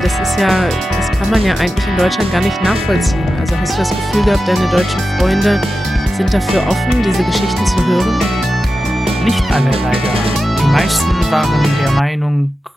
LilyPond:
<<
  \new Staff \with { instrumentName = "Lead electric guitar" } { \time 4/4 \key e \minor \tempo 4 = 140 r1 | r1 | r8 a'4 b'4 d''8 e''8 g''8 | g''2 r2 |
r8 a'4 b'4 d''8 e''8 a''8 | d'''2 r2 | e''8 b'8 e''8 cis''8 e''8 b'8 e''8 cis''8 | }
  \new Staff \with { instrumentName = "Clean electric guitar" } { \time 4/4 \key e \minor <g b e' fis'>4. <g b e' fis'>2~ <g b e' fis'>8 | <g b e' fis'>4. <g b e' fis'>2~ <g b e' fis'>8 | b8 b8 a'8 b8 b8 b8 a'8 d'8 | b8 b8 a'8 b8 b8 b8 a'8 d'8 |
a8 a8 fis'8 a8 a8 a8 fis'8 d'8 | a8 a8 fis'8 a8 a8 a8 fis'8 e8 | e8 a8 g'8 a8 e8 a8 g'8 cis'8 | }
  \new Staff \with { instrumentName = "Clean electric guitar" } { \time 4/4 \key e \minor <g b e' fis'>2 <g b e' fis'>2 | <g b e' fis'>2 <g b e' fis'>2 | <g b d'>8 <g b>8 <g b>8 <g b>8 <g b>8 <g b>8 <g b d'>8 <g b>8 | <g b>8 <g b>8 <g b>8 <g b>8 <g b>8 <g b>8 <g b d'>8 <g b>8 |
<a d' fis'>8 <a d'>8 <a d'>8 <a d'>8 <a d'>8 <a d'>8 <a d' fis'>8 <a d'>8 | <a d'>8 <a d'>8 <a d'>8 <a d'>8 <a d'>8 <a d'>8 <a d' fis'>8 <e a cis'>8 | <e a>8 <e a>8 <e a>8 <e a>8 <e a>8 <e a>8 <e a cis'>8 <e a>8 | }
  \new Staff \with { instrumentName = "Picked electric bass" } { \clef bass \time 4/4 \key e \minor e,,4 e,,4 e,,8 e,,8 e,,4 | e,,4 e,,4 e,,8 e,,8 fis,,4 | g,,8 g,,8 g,,8 d,8 g,8 g,,8 g,,8 g,,8 | g,,8 g,,8 g,,8 d,8 g,8 g,,8 g,,8 ais,,8 |
b,,8 b,,8 b,,8 fis,8 b,8 b,,8 b,,8 b,,8 | b,,8 b,,8 b,,8 fis,8 b,8 b,,8 b,,8 a,,8 | a,,8 a,,8 a,,8 e,8 a,8 a,,8 r8 a,,8 | }
  \new DrumStaff \with { instrumentName = "Drums" } \drummode { \time 4/4 <hh bd>8 hh16 hh16 <hh sn>8 hh16 hh16 hh8 <hh bd>16 hh16 <hh bd sn>8 hh16 hh16 | <hh bd>8 hh8 <hh sn>8 hh8 sn16 sn8 tommh16 <bd toml>8 tomfh16 tomfh16 | <hh bd>8 hh8 <hh sn>8 hh16 bd16 <hh bd>8 hh8 <hh sn>8 hh8 | <hh bd>8 hh8 <hh sn>8 hh16 bd16 <hh bd>8 <hh bd>8 <hh sn>8 hh8 |
<hh bd>8 hh8 <hh sn>8 hh16 bd16 <hh bd>8 hh8 <hh sn>8 hh8 | <hh bd>8 hh8 <hh sn>8 hh16 bd16 <bd sn>8 sn8 sn16 sn16 sn16 sn16 | hh8 hh8 <hh sn>8 hh16 bd16 <hh bd>8 hh8 <hh sn>8 hh8 | }
>>